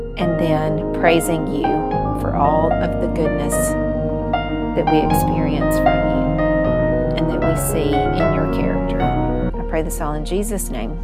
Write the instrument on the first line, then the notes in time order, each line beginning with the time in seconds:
grand piano
Already playing: G#1 G#3 B3 D#4 G#4
0.21 G#1 D#5
0.37 D#4
0.52 C4
0.66 G#3
0.81 D#4
0.95 C4
1.07 F5
1.24 D#4
1.37 C4
1.52 G#3
1.64 D#4 G5
1.80 C4
1.91 G#1 G#5
2.07 D4
2.20 A#3
2.33 F3
2.44 D4 D#5
2.59 A#3
2.71 F5
2.87 D4
3.00 A#3
3.14 F3
3.25 D4 D5
3.41 A#3
3.52 G1 D#5
3.67 D#4
3.80 A#3
3.95 D#3
4.09 D#4
4.21 A#3
4.33 F5
4.49 D#4
4.62 A#3
4.75 D#3
4.87 D#4 G5
5.00 A#3
5.10 G#1 G#5
5.25 D#4
5.37 C4
5.50 D#3
5.61 D#4 D#5
5.75 C4
5.86 F5
6.01 D#4
6.13 C4
6.27 D#3
6.38 D#4 D#5
6.53 C4
6.64 B1 D#5
6.79 D#4
6.92 B3
7.05 D#3
7.18 D#4
7.31 B3
7.42 C#2 E5
7.57 C#4
7.69 G#3
7.82 G#2
7.93 C#4 F#5
8.09 G#3
8.20 F#2 E5
8.36 C#4
8.48 A#3
8.61 F#3
8.75 C#4
8.88 A#3
9.00 B1 F#5
9.15 D#4
9.28 B3
9.42 F#3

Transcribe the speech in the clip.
and then praising you for all of the goodness that we experience from you and that we see in your character. I pray this all in Jesus' name.